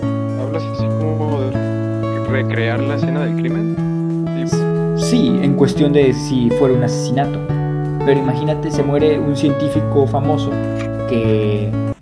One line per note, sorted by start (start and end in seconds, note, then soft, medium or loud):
0.00 0.77 A2 medium
0.00 1.27 C#4 medium
0.00 1.55 E4 medium
0.54 2.02 C#5 medium
0.79 1.53 A2 medium
1.28 2.76 C#4 soft
1.54 2.27 A2 medium
1.54 3.02 E4 medium
2.03 3.00 C#5 medium
2.28 3.03 A2 medium
2.78 3.00 C#4 medium
3.02 3.76 E3 medium
3.02 4.25 E4 medium
3.51 5.00 D5 medium
3.77 4.51 E3 medium
4.27 5.98 E4 soft
4.52 5.27 E3 medium
4.52 5.98 G#4 medium
5.02 5.99 D5 medium
5.28 5.75 F#3 medium
5.76 6.01 E3 medium
6.01 6.73 D3 medium
6.01 7.23 D4 medium
6.51 7.99 B4 medium
6.74 7.48 D3 medium
7.24 8.73 D4 medium
7.49 8.23 D3 medium
7.49 8.96 F#4 medium
8.00 9.48 A4 medium
8.24 8.99 D3 medium
8.74 8.97 D4 medium
8.99 9.74 A2 medium
8.99 10.23 C#4 medium
9.49 10.98 C#5 medium
9.75 10.49 A2 medium
10.24 11.72 C#4 medium
10.51 11.23 A2 medium
10.51 11.93 E4 medium
10.99 11.93 C#5 medium
11.24 11.93 A2 medium
11.73 11.93 C#4 medium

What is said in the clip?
¿Hablas así como de recrear la escena del crimen? Tipo, sí, en cuestión de si fuera un asesinato, pero imagínate se muere un científico famoso que